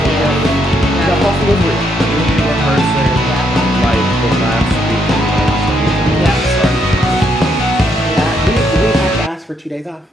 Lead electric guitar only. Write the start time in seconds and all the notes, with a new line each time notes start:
Already playing: E5
0.14 D5
0.26 A4
0.47 E5
0.66 A4
0.85 A4
1.04 A#4
2.00 B4
2.41 E5
2.61 F#5
2.79 A5
3.16 B5
3.57 B5
5.12 F#5 B5
5.33 F#5 B5
5.51 F#5 B5
5.70 D#5 G#5
5.90 D#5 G#5
6.09 D#5
6.24 B4
6.43 C#5
6.64 D#5
7.03 F#5
7.21 G#5
7.60 F#5
7.80 E5
8.19 D#5
8.57 C#5